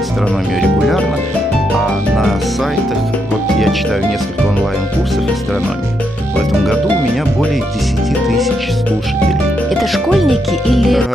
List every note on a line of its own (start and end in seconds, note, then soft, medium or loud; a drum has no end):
0.08 0.59 A1 loud
0.08 0.27 A#3 soft
0.08 0.27 C4 soft
0.08 0.44 E4 medium
0.08 0.26 F4 soft
0.08 high conga soft
0.08 short guiro medium
0.08 maracas soft
0.26 muted steel-string acoustic guitar stroke medium
0.26 cowbell loud
0.26 high conga soft
0.26 long guiro medium
0.26 maracas medium
0.44 0.62 G3 soft
0.44 0.62 C#4 soft
0.44 0.62 E4 medium
0.44 0.80 G4 medium
0.44 cowbell medium
0.44 high conga soft
0.44 maracas soft
0.62 1.46 D2 medium
0.62 0.97 E3 medium
0.62 0.98 G3 medium
0.62 0.98 C#4 medium
0.62 0.99 E4 medium
0.62 0.80 A#4 medium
0.62 cowbell medium
0.62 high conga medium
0.62 short guiro medium
0.62 maracas medium
0.81 0.98 G#4 medium
0.81 1.15 D5 medium
0.81 short guiro medium
0.81 maracas soft
0.97 1.33 D3 medium
0.97 1.33 A3 medium
0.97 1.34 C4 medium
0.97 1.34 F4 medium
0.97 1.17 A4 medium
0.97 cowbell loud
0.97 high conga soft
0.97 long guiro medium
0.97 maracas medium
1.16 1.34 A4 medium
1.16 1.34 C5 medium
1.16 high conga soft
1.16 maracas soft
1.34 1.51 D3 medium
1.34 1.52 A3 medium
1.34 1.52 C4 medium
1.34 1.50 F4 medium
1.34 1.52 D5 medium
1.34 1.52 E5 medium
1.34 cowbell medium
1.34 high conga loud
1.34 short guiro medium
1.34 maracas medium
1.51 2.02 G1 medium
1.51 1.70 A3 soft
1.51 1.70 C4 soft
1.51 1.69 F4 soft
1.51 1.70 G4 medium
1.51 1.70 A5 loud
1.51 cowbell medium
1.51 high conga soft
1.51 low conga medium
1.51 short guiro medium
1.51 maracas soft
1.70 1.88 D4 medium
1.70 1.88 A#5 loud
1.70 muted steel-string acoustic guitar stroke medium
1.70 cowbell loud
1.70 high conga soft
1.70 long guiro medium
1.70 maracas medium
1.88 2.05 A#3 soft
1.88 2.06 D4 soft
1.88 2.05 G4 medium
1.88 2.23 G4 medium
1.88 2.06 G5 loud
1.88 high conga soft
1.88 maracas soft
2.05 2.90 C2 medium
2.05 2.41 D3 medium
2.05 2.41 F3 medium
2.05 2.41 A#3 medium
2.05 2.42 D4 medium
2.05 2.42 G4 medium
2.05 2.24 D5 medium
2.05 cowbell medium
2.05 high conga soft
2.05 short guiro medium
2.05 maracas medium
2.23 2.42 F4 medium
2.23 3.10 A4 medium
2.23 cowbell medium
2.23 high conga medium
2.23 short guiro medium
2.23 maracas soft
2.41 2.76 C3 medium
2.41 2.76 F3 medium
2.41 2.77 A#3 medium
2.41 2.58 C4 medium
2.41 2.78 C4 medium
2.41 2.78 F4 medium
2.41 cowbell loud
2.41 high conga soft
2.41 long guiro medium
2.41 maracas medium
2.59 2.94 G4 medium
2.59 high conga soft
2.59 maracas soft
2.77 2.95 C3 medium
2.77 2.95 F3 medium
2.77 2.95 A#3 medium
2.77 2.95 C4 medium
2.77 2.94 F4 medium
2.77 cowbell medium
2.77 high bongo loud
2.77 high conga loud
2.77 short guiro medium
2.77 maracas medium
2.95 3.46 A1 medium
2.95 3.13 A#3 soft
2.95 3.13 C4 soft
2.95 3.30 E4 medium
2.95 3.13 F4 soft
2.95 high bongo loud
2.95 high conga soft
2.95 short guiro medium
2.95 maracas soft
3.13 cowbell loud
3.13 high bongo loud
3.13 high conga soft
3.13 long guiro medium
3.13 maracas medium
3.31 3.48 G3 soft
3.31 3.49 C#4 soft
3.31 3.48 E4 soft
3.31 3.66 G4 medium
3.31 cowbell medium
3.31 low bongo loud
3.31 high conga soft
3.31 maracas soft
3.49 4.33 D2 medium
3.49 3.83 E3 medium
3.49 3.84 G3 medium
3.49 3.85 C#4 medium
3.49 3.85 E4 medium
3.49 3.66 C#5 loud
3.49 cowbell medium
3.49 low bongo medium
3.49 high conga medium
3.49 short guiro medium
3.49 maracas medium
3.67 4.02 D5 medium
3.67 3.85 D5 medium
3.67 low bongo loud
3.67 high conga medium
3.67 short guiro medium
3.67 maracas soft
3.83 4.02 D3 medium
3.83 4.02 A3 medium
3.83 4.02 C4 medium
3.83 4.01 F4 medium
3.83 cowbell loud
3.83 high conga soft
3.83 long guiro medium
3.83 maracas medium
4.02 4.56 A3 medium
4.02 4.56 C4 medium
4.02 4.56 F4 medium
4.02 4.21 F4 medium
4.02 4.20 F5 loud
4.02 high conga soft
4.02 maracas soft
4.20 4.38 A4 medium
4.20 4.37 D5 loud
4.20 cowbell medium
4.20 high conga loud
4.20 short guiro medium
4.20 maracas medium
4.38 4.89 G1 loud
4.38 4.76 D5 loud
4.38 4.74 D5 medium
4.38 cowbell medium
4.38 high conga soft
4.38 low conga medium
4.38 short guiro medium
4.38 maracas soft
4.56 muted steel-string acoustic guitar stroke medium
4.56 cowbell loud
4.56 high conga soft
4.56 low conga medium
4.56 long guiro medium
4.56 maracas medium
4.74 5.10 F4 medium
4.74 5.24 C5 loud
4.74 high conga soft
4.74 maracas soft
4.92 5.77 C2 medium
4.92 5.09 F3 medium
4.92 5.10 A#3 medium
4.92 5.10 D4 medium
4.92 5.09 G4 medium
4.92 cowbell medium
4.92 high conga soft
4.92 short guiro medium
4.92 maracas medium
5.10 5.27 F3 medium
5.10 5.28 A#3 medium
5.10 5.28 D4 medium
5.10 5.28 G4 medium
5.10 cowbell medium
5.10 high conga medium
5.10 short guiro medium
5.10 maracas soft
5.28 5.46 C3 medium
5.28 5.46 F3 medium
5.28 5.46 A#3 medium
5.28 5.63 C4 medium
5.28 5.45 C4 medium
5.28 5.45 F4 medium
5.28 5.33 A#4 loud
5.28 cowbell loud
5.28 high conga soft
5.28 long guiro medium
5.28 maracas medium
5.45 5.99 F3 medium
5.45 6.00 A#3 medium
5.45 6.00 C4 medium
5.45 5.99 F4 medium
5.45 6.00 C5 medium
5.45 high conga soft
5.45 maracas soft
5.63 5.99 F4 medium
5.63 cowbell medium
5.63 high conga medium
5.63 short guiro medium
5.63 maracas medium
5.82 6.16 A1 medium
5.82 high conga soft
5.82 short guiro medium
5.82 maracas soft
6.00 6.18 C#5 medium
6.00 muted steel-string acoustic guitar stroke medium
6.00 cowbell loud
6.00 high conga soft
6.00 long guiro medium
6.00 maracas medium
6.17 6.35 C#2 medium
6.17 6.53 G4 medium
6.17 cowbell medium
6.17 high conga soft
6.17 maracas soft
6.36 7.20 D2 loud
6.36 6.53 E3 soft
6.36 6.54 G3 medium
6.36 6.54 C#4 medium
6.36 6.53 E4 medium
6.36 6.54 C#5 medium
6.36 cowbell medium
6.36 high conga medium
6.36 short guiro medium
6.36 maracas medium
6.53 6.72 G3 medium
6.53 6.72 C#4 medium
6.53 6.89 D4 medium
6.53 6.71 E4 medium
6.53 6.89 D5 medium
6.53 high conga medium
6.53 short guiro medium
6.53 maracas soft
6.71 6.89 D3 medium
6.71 6.90 A3 medium
6.71 6.89 C4 medium
6.71 6.88 F4 medium
6.71 cowbell loud
6.71 high conga soft
6.71 long guiro medium
6.71 maracas medium
6.89 7.43 A3 medium
6.89 7.43 C4 medium
6.89 7.42 F4 medium
6.89 7.07 F4 medium
6.89 7.07 F5 loud
6.89 high conga soft
6.89 maracas soft
7.07 7.25 A4 medium
7.07 7.13 D5 loud
7.07 cowbell medium
7.07 high conga loud
7.07 short guiro medium
7.07 maracas medium
7.25 7.75 G1 loud
7.25 7.60 D5 medium
7.25 7.61 E5 loud
7.25 cowbell medium
7.25 high conga soft
7.25 low conga medium
7.25 short guiro medium
7.25 maracas soft
7.43 muted steel-string acoustic guitar stroke medium
7.43 cowbell loud
7.43 long guiro medium
7.43 maracas medium
7.61 7.96 F4 medium
7.61 8.17 D5 loud
7.61 high conga soft
7.61 maracas soft
7.78 8.63 C2 medium
7.78 7.96 F3 medium
7.78 7.97 A#3 medium
7.78 7.96 D4 medium
7.78 7.95 G4 medium
7.78 cowbell medium
7.78 high conga soft
7.78 short guiro medium
7.78 maracas medium
7.97 8.14 F3 medium
7.97 8.15 A#3 medium
7.97 8.15 D4 medium
7.97 8.14 G4 medium
7.97 cowbell medium
7.97 high conga medium
7.97 short guiro medium
7.97 maracas soft
8.15 8.32 C3 medium
8.15 8.32 F3 medium
8.15 8.32 A#3 medium
8.15 8.50 C4 medium
8.15 8.31 C4 medium
8.15 8.31 F4 medium
8.15 8.32 A#4 loud
8.15 cowbell loud
8.15 high conga soft
8.15 long guiro medium
8.15 maracas medium
8.32 8.86 F3 medium
8.32 8.86 A#3 medium
8.32 8.86 C4 medium
8.32 8.85 F4 medium
8.32 8.83 C5 medium
8.32 high conga soft
8.32 maracas soft
8.51 8.86 F4 medium
8.51 cowbell medium
8.51 high conga loud
8.51 short guiro medium
8.51 maracas medium
8.68 9.02 A1 loud
8.68 high conga soft
8.68 short guiro medium
8.68 maracas soft
8.86 9.04 C#5 medium
8.86 muted steel-string acoustic guitar stroke medium
8.86 cowbell loud
8.86 high conga soft
8.86 long guiro medium
8.86 maracas medium
9.04 9.21 C#2 medium
9.04 9.39 G4 medium
9.04 cowbell medium
9.04 high conga soft
9.04 maracas soft
9.22 10.06 D2 loud
9.22 9.39 E3 medium
9.22 9.40 G3 medium
9.22 9.40 C#4 soft
9.22 9.39 E4 medium
9.22 9.27 C#5 loud
9.22 cowbell medium
9.22 high conga medium
9.22 short guiro medium
9.22 maracas medium
9.40 9.58 G3 medium
9.40 9.58 C#4 medium
9.40 9.75 D4 medium
9.40 9.57 E4 medium
9.40 9.73 D5 loud
9.40 high conga medium
9.40 short guiro medium
9.40 maracas soft
9.58 9.75 D3 medium
9.58 9.76 A3 medium
9.58 9.76 C4 medium
9.58 9.75 F4 medium
9.58 cowbell loud
9.58 long guiro medium
9.58 maracas medium
9.76 10.30 A3 medium
9.76 10.30 C4 medium
9.76 10.29 F4 medium
9.76 9.93 F4 medium
9.76 9.93 F5 loud
9.76 high conga soft
9.76 maracas soft
9.93 10.11 A4 medium
9.93 10.11 D5 loud
9.93 cowbell medium
9.93 high conga loud
9.93 short guiro medium
9.93 maracas medium
10.11 10.62 G1 loud
10.11 10.47 D5 medium
10.11 10.49 D5 loud
10.11 cowbell medium
10.11 high conga soft
10.11 low conga medium
10.11 short guiro medium
10.11 maracas soft
10.30 muted steel-string acoustic guitar stroke medium
10.30 cowbell loud
10.30 high conga soft
10.30 low conga medium
10.30 long guiro medium
10.30 maracas medium
10.47 10.82 F4 medium
10.47 10.97 C5 loud
10.47 high conga soft
10.47 maracas soft
10.65 11.06 C2 loud
10.65 10.82 F3 soft
10.65 10.83 A#3 soft
10.65 10.82 D4 medium
10.65 10.82 G4 medium
10.65 cowbell medium
10.65 high conga soft
10.65 short guiro medium
10.65 maracas medium
10.83 11.00 F3 medium
10.83 11.01 A#3 medium
10.83 11.01 D4 medium
10.83 11.00 G4 medium
10.83 11.01 G4 medium
10.83 cowbell medium
10.83 high conga medium
10.83 short guiro medium
10.83 maracas soft
11.01 11.06 C3 medium
11.01 11.06 F3 medium
11.01 11.06 A#3 medium
11.01 11.06 C4 medium
11.01 11.06 F4 medium
11.01 11.06 A#4 loud
11.01 cowbell loud
11.01 long guiro medium
11.01 maracas medium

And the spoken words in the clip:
астрономию регулярно, а на сайтах, вот я читаю несколько онлайн-курсов астрономии, в этом году у меня более 10 тысяч слушателей. Это школьники или а,